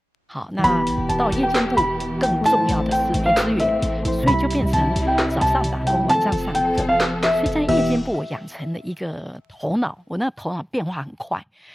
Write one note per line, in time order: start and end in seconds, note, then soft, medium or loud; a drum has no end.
0.59 2.40 E3 medium
0.64 0.88 E1 loud
0.64 4.24 E3 medium
0.64 2.44 B3 medium
0.64 2.42 B3 medium
0.64 2.44 G4 medium
0.64 1.07 B5 loud
0.64 closed hi-hat medium
0.70 2.45 G4 medium
0.87 0.98 B1 loud
0.87 closed hi-hat medium
0.98 1.09 E1 loud
1.09 1.31 E1 loud
1.09 1.41 A5 medium
1.09 closed hi-hat medium
1.32 1.76 E1 loud
1.32 closed hi-hat medium
1.43 1.53 G5 medium
1.55 snare loud
1.55 clap loud
1.55 closed hi-hat medium
1.77 2.25 E1 loud
1.77 2.20 B5 medium
1.77 closed hi-hat medium
2.00 closed hi-hat medium
2.22 2.45 B1 loud
2.22 2.43 G5 medium
2.22 closed hi-hat medium
2.41 3.99 A3 medium
2.45 4.26 A3 medium
2.45 4.26 C4 medium
2.45 4.02 E4 medium
2.45 2.88 A5 loud
2.45 closed hi-hat medium
2.52 4.05 C5 medium
2.69 3.12 A1 loud
2.69 closed hi-hat medium
2.91 3.24 G5 medium
2.91 closed hi-hat medium
3.14 3.79 A1 loud
3.14 closed hi-hat medium
3.26 3.36 F5 loud
3.37 snare loud
3.37 clap loud
3.37 closed hi-hat medium
3.59 4.24 E5 medium
3.59 closed hi-hat medium
3.82 4.04 A1 loud
3.82 closed hi-hat medium
4.02 4.27 A1 loud
4.02 4.26 A3 medium
4.02 4.28 E4 soft
4.02 closed hi-hat medium
4.08 4.29 C5 medium
4.22 5.81 C3 medium
4.27 4.60 C2 loud
4.27 6.08 C3 medium
4.27 6.08 G3 medium
4.27 5.84 G3 medium
4.27 6.08 E4 medium
4.27 4.70 B5 loud
4.27 closed hi-hat medium
4.33 5.86 E4 medium
4.50 closed hi-hat medium
4.62 4.73 C2 loud
4.73 4.95 C2 loud
4.73 5.05 A5 medium
4.73 closed hi-hat medium
4.96 5.39 C2 loud
4.96 closed hi-hat medium
5.07 5.17 G5 medium
5.19 snare loud
5.19 clap medium
5.19 closed hi-hat medium
5.41 5.88 C2 loud
5.41 5.84 A5 medium
5.41 closed hi-hat medium
5.64 closed hi-hat medium
5.84 6.08 B1 loud
5.84 6.08 C3 medium
5.84 6.10 G3 soft
5.84 6.07 G5 medium
5.84 closed hi-hat medium
5.90 6.11 E4 medium
6.04 7.63 F3 medium
6.09 7.67 F3 medium
6.09 7.65 C4 medium
6.09 7.67 C4 medium
6.09 7.67 A4 medium
6.09 6.52 A5 loud
6.09 closed hi-hat medium
6.15 7.68 A4 medium
6.32 6.76 F1 loud
6.32 closed hi-hat medium
6.55 6.87 G5 medium
6.55 closed hi-hat medium
6.78 7.43 F1 loud
6.78 closed hi-hat medium
6.89 6.99 F5 medium
7.00 snare loud
7.00 clap loud
7.00 closed hi-hat medium
7.23 7.66 E5 medium
7.23 snare loud
7.23 clap medium
7.23 closed hi-hat medium
7.46 7.68 F1 loud
7.46 closed hi-hat medium
7.68 8.11 E1 loud
7.68 7.90 E3 medium
7.68 7.90 B3 medium
7.68 7.90 G4 loud
7.68 7.90 G4 medium
7.68 7.90 E5 medium
7.68 crash medium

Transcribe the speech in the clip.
好，那到夜间部更重要的是没资源，所以就变成早上打工，晚上上课。所以在夜间部，我养成了一个头脑，我那个头脑变化很快。